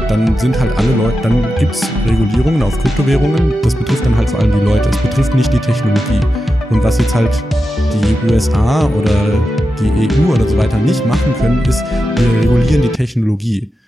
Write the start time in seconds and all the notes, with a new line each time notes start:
Already playing: E3 G3 E5 F#5
0.01 E1 F#4
0.14 G3
0.27 E1 E3 A4, kick
0.40 E5
0.53 E1 B4 G5
0.66 E1 F#4
0.79 E1 A4 G5, snare
0.92 G3
1.05 D1 E5
1.18 G5
1.30 E1 E3 B4
1.43 E5
1.56 E2 G5
1.69 F#4
1.82 G5, snare
1.95 E1 G3
2.08 E1 F#4, kick
2.21 G3
2.34 E1 E3, kick
2.47 E5
2.60 E1 G5
2.73 E1 F#4
2.86 E1 G5, snare
2.99 G3
3.12 A1 F#4 E5
3.25 G4 G5
3.37 B1 D3 B3, kick
3.51 D5
3.63 B2 B5, kick
3.76 F#4
3.89 A4 B5, snare
4.02 B1 B3
4.15 B1 F#4 B4
4.28 B3
4.41 B1 D3 B4, kick
4.54 D5
4.67 B1 D5 B5
4.79 B1 F#4
4.93 B1 B5, snare
5.05 B3
5.18 A1 D5
5.32 B5
5.44 B1 D3 D5
5.57 D5
5.70 B2 B5
5.83 F#4
5.96 B5, snare
6.09 B1 B3
6.22 B1 F#4, kick
6.35 B3
6.48 B1 D3, kick
6.61 D5
6.74 B1 B4 B5
6.87 B1 F#4
6.99 B1 B4 B5, snare
7.13 B3
7.25 C2 D5
7.38 B5
7.51 D2 D3 A3 F#4 D5, kick, crash
7.77 D2 A3 D4 F#4 A4
7.90 A3 D4 F#4 A4
8.03 D2 B4, snare
8.29 D2 A3 D4 F#4 A4, kick
8.41 D2 A3 D4 F#4 A4
8.55 D2 A4, kick
8.80 D3 A3 D4 F#4 A4, kick
8.94 A3 D4 F#4 A4
9.06 D2 A4, snare
9.32 E2 A3 D4 F#4 A4 B4
9.45 A3 D4 F#4 A4
9.58 C2 C4 E4 A4, kick
9.84 C2 G3 C4 E4 G4
9.97 G3 C4 E4 A4
10.10 C2 G4, snare
10.36 C2 G3 C4 E4 G4, kick
10.49 C2 G3 C4 E4 G4
10.62 C2, kick
10.87 C3 G3 C4 E4 G4 C5
11.00 G3 C4 E4 G4
11.13 C2 C5, snare
11.39 E1 E3 G3 B3 E4 G4 E5
11.65 E5, kick
11.91 E1 G3 B3 E4 G4
12.04 G3 B3 E4 G4
12.17 E1 B4, snare
12.42 E1 G3 B3 E4 F#4, kick
12.55 E1 G3 B3 E4 G4
12.68 E1 A4, kick